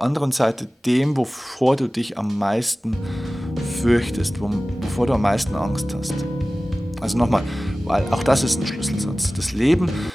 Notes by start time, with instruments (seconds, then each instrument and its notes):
0.40 closed hi-hat
1.03 closed hi-hat
1.66 closed hi-hat
2.30 closed hi-hat
2.93 fretless electric bass G#1, tine electric piano F#3 B3 C#4 A#4, kick, closed hi-hat
3.25 snare, closed hi-hat
3.42 fretless electric bass D#2
3.56 fretless electric bass C#2, tine electric piano F#3 B3 C#4 A#4, snare, closed hi-hat
3.74 fretless electric bass C#2
3.88 kick, open hi-hat
4.06 fretless electric bass G#2
4.20 fretless electric bass G#1, kick, closed hi-hat
4.51 fretless electric bass B1, tine electric piano F#3 B3 C#4 A#4, closed hi-hat
4.69 kick, snare
4.83 fretless electric bass F#1, snare, closed hi-hat
5.01 fretless electric bass C2
5.14 kick, closed hi-hat
5.46 fretless electric bass C#2, tine electric piano F3 C#4 D#4 B4, kick, closed hi-hat
5.64 fretless electric bass C#2
5.78 closed hi-hat
6.08 fretless electric bass C#2, tine electric piano F3 C#4 D#4 B4, snare, closed hi-hat
6.40 fretless electric bass G#1, kick, open hi-hat
6.72 kick, closed hi-hat
7.04 fretless electric bass B1, tine electric piano F3 C#4 D#4 G#4, closed hi-hat
7.22 fretless electric bass C#2, kick
7.35 snare, closed hi-hat
7.67 kick, open hi-hat
7.98 fretless electric bass G#1, tine electric piano G#3 B3 F4 A#4, kick, crash
8.16 closed hi-hat
8.30 fretless electric bass D#2, closed hi-hat, low conga
8.47 closed hi-hat
8.61 snare, closed hi-hat, high conga
8.80 fretless electric bass C#2, closed hi-hat
8.93 fretless electric bass G#2, closed hi-hat, low conga
9.11 fretless electric bass B1
9.25 kick, closed hi-hat
9.42 closed hi-hat
9.56 closed hi-hat
9.74 fretless electric bass G#2, kick, closed hi-hat, high conga
9.87 fretless electric bass G#2, snare, closed hi-hat, low conga
10.05 fretless electric bass D#2, closed hi-hat, high conga